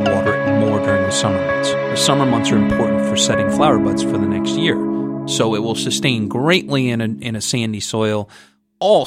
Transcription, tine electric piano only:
Already playing: G#3 C#4
0.06 C#5
0.26 C#5
0.46 C#4
0.88 C#5
1.49 C#5
2.31 C#4
2.50 G#3
2.72 C#5
3.33 C#5
3.47 G#3
3.53 C#4
3.59 E4

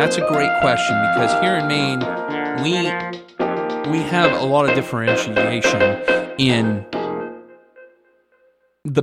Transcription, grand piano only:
Already playing: F3 A#3 D#4 F4
1.16 F3 A#3 D#4 G4
2.01 F3 A#3 A#4 D#5
3.39 F3 A#3 D#4 G4
4.25 C4 D#4 F4
4.68 C4 D#4 F4
5.09 C4 D#4 F4
5.37 C4 D#4 F4
5.65 C4 D#4 F4
5.81 C4 D#4 F4
6.08 C4 D#4 F4
6.49 F3 A#3 D#4 G#4
6.94 F3 A#3 D#4 G#4

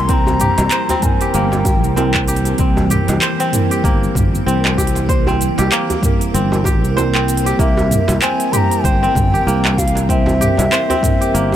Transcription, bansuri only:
Already playing: C6
0.09 A#5 C6
1.03 G#5
1.33 G5
7.59 E5
8.22 G#5
8.53 C6
8.57 A#5
8.85 G5
9.78 F5
10.10 E5

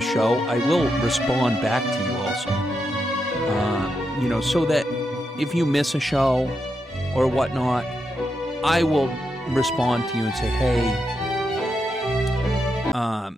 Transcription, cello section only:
0.14 A#2
0.35 A#2
0.56 A#2
0.77 B2
0.98 B2
1.20 B2
1.41 B2
1.63 B2
1.84 B2
2.06 B2
2.27 B2
2.48 G2
2.70 G2
2.91 G2
3.13 G2
3.34 E2
3.56 E2
3.77 F#2
4.00 F#2
4.22 B2
4.44 B2
4.67 B2
4.89 B2
5.11 B2
5.34 B2
5.56 B2
5.79 B2
6.89 C#4
7.31 F#4
8.17 D4
9.04 F#4
9.47 E4
9.89 G4
10.32 F#4
10.73 B4
11.16 G4
11.59 A4
12.02 G4
12.44 A4
12.86 G4

